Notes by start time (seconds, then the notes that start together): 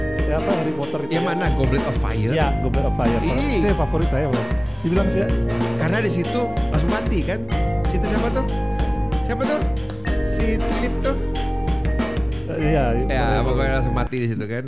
Already playing: F3 G#3 C4 D#4 G4 G#4 A#4 D#5
0.19 kick, closed hi-hat
0.37 F5, snare
0.50 snare, closed hi-hat
0.82 closed hi-hat
1.12 G5, closed hi-hat
1.46 kick, closed hi-hat
1.64 D#5, kick, snare
1.78 snare, closed hi-hat
1.96 kick
2.10 closed hi-hat
2.40 G#1 G3 G#3 C4 F5, kick, closed hi-hat
2.72 G5, kick, closed hi-hat
3.05 G#5, snare, closed hi-hat
3.25 A#5
3.36 G#5, closed hi-hat
3.69 G1, kick, closed hi-hat
4.01 F5, kick, closed hi-hat
4.33 D#5, snare, closed hi-hat
4.51 kick
4.66 open hi-hat
4.93 A#1 A#3 F4 G#4 C#5, kick
4.97 A#3 C#4 A#4 C#5, closed hi-hat
5.29 kick, closed hi-hat
5.46 D#5, snare
5.61 snare, closed hi-hat
5.93 closed hi-hat
6.24 G#1 F5, closed hi-hat
6.57 kick, closed hi-hat
6.74 C#5, kick, snare
6.88 snare, closed hi-hat
7.06 kick
7.21 closed hi-hat
7.48 G#1 D#3 G3 G#3 C4 D#4 F5, kick
7.52 A#4 C5, closed hi-hat
7.83 G5, kick, closed hi-hat
8.03 snare
8.15 G#5, snare, closed hi-hat
8.34 A#5
8.48 G#5, closed hi-hat
8.79 G1, kick, closed hi-hat
9.10 G5, kick, closed hi-hat
9.43 F5, snare, closed hi-hat
9.62 kick
9.76 closed hi-hat
10.05 F1 F3 G#3 C4 D#4 G4 A#4 D#5, kick, closed hi-hat
10.09 G#4 A#4
10.40 kick, closed hi-hat
10.59 F5, snare
10.71 snare, closed hi-hat
11.04 closed hi-hat
11.34 F1 G5, closed hi-hat
11.68 kick, closed hi-hat
11.85 D#5, kick
11.99 snare, closed hi-hat
12.17 kick
12.32 closed hi-hat
12.59 G#1 G3 G#3 D#4 F5
12.63 A#4 C5
12.93 G5
13.27 G#5
13.46 A#5
13.57 G#5
13.90 G1